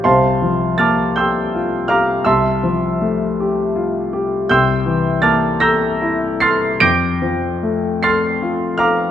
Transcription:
\new Staff \with { instrumentName = "Grand piano" } { \time 6/8 \key f \major \tempo 4. = 53 << { <c'' f'' a'' c'''>4 <a'' d''' f''' a'''>8 <g'' c''' e''' g'''>4 <f'' bes'' d''' f'''>8 | <e'' a'' c''' e'''>2~ <e'' a'' c''' e'''>8 r8 | <g'' c''' e''' g'''>4 <a'' d''' f''' a'''>8 <bes'' e''' g''' bes'''>4 <c''' f''' a''' c''''>8 | <d''' g''' bes''' d''''>4. <c''' f''' a''' c''''>4 <f'' bes'' d''' f'''>8 | } \\ { c,8 f8 bes8 g'8 f'8 g'8 | c,8 f8 a8 g'8 f'8 g'8 | c,8 e8 bes8 a'8 e'8 a'8 | f,8 f8 a8 a'8 f'8 a'8 | } >> }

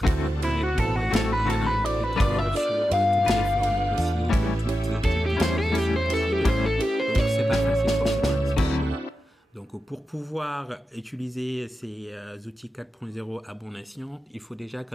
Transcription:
<<
  \new Staff \with { instrumentName = "Overdriven electric guitar" } { \time 12/8 \key a \dorian \tempo 4. = 56 r8 e'16 fis'16 a'16 fis'16 a'16 b'16 a'16 b'16 d''16 b'16 d''16 e''16 d''8 f''2 | r4 a'16 g'16 c''16 a'16 g'16 c''16 a'16 g'16 c''16 a'16 g'16 c''16 cis''2 | r1. | }
  \new Staff \with { instrumentName = "Tine electric piano" } { \time 12/8 \key a \dorian <e' fis' a' c''>8 <e' fis' a' c''>8 <e' fis' a' c''>8 <e' fis' a' c''>8 <e' fis' a' c''>8 <e' fis' a' c''>8 <d' f' a' b'>8 <d' f' a' d''>8 <d' f' a' b'>8 <d' f' a' b'>8 <d' f' a' b'>8 <d' f' a' d''>8 | <cis' e' g' b'>8 <cis' e' g' cis''>8 <cis' e' g' cis''>8 <cis' e' g' cis''>8 <cis' e' g' cis''>8 <cis' e' g' b'>8 <cis' e' g' a'>8 <cis' e' g' b'>8 <cis' e' g' b'>8 <cis' e' g' a'>8 <cis' e' g' a'>8 <cis' e' g' b'>8 | <c' e' fis' a'>8 r1 r4. | }
  \new Staff \with { instrumentName = "Tonewheel organ" } { \time 12/8 \key a \dorian <c' d' fis' a'>2. <b d' f' g'>2. | <a cis' e' g'>1. | <c' d' e' fis'>8 r1 r4. | }
  \new Staff \with { instrumentName = "Clean electric guitar" } { \time 12/8 \key a \dorian <d a c' fis'>8 r4 <a c' fis'>8 <d a c' fis'>8 r8 <g d' f' b'>8 r4 <d' f' b'>8 r4 | <a, g cis' e'>8 r4 <g cis' e'>8 <a, g cis' e'>8 r8 <a, g cis' e'>8 r4 <g cis' e'>8 r4 | <d fis c' e'>8 r1 r4. | }
  \new Staff \with { instrumentName = "Fingered electric bass" } { \clef bass \time 12/8 \key a \dorian d,4 a,,8 a,,4. g,,8 r8 g,8 g,,4 e,8 | a,,4 e,8 e,4. a,,8 r8 a,8 a,,4 cis,8 | d,8 r1 r4. | }
  \new DrumStaff \with { instrumentName = "Drums" } \drummode { \time 12/8 <bd cymr>8 cymr8 <bd cymr>8 <cymr sn>8 cymr8 cymr8 <bd cymr>8 cymr8 cymr8 <cymr sn>8 cymr8 cymr8 | <bd cymr>8 cymr8 <bd cymr>8 <cymr sn>8 cymr8 cymr8 <bd cymr>8 cymr8 <bd cymr sn>8 sn8 sn16 sn16 sn8 | <cymc bd>4. r4. r4. r4. | }
>>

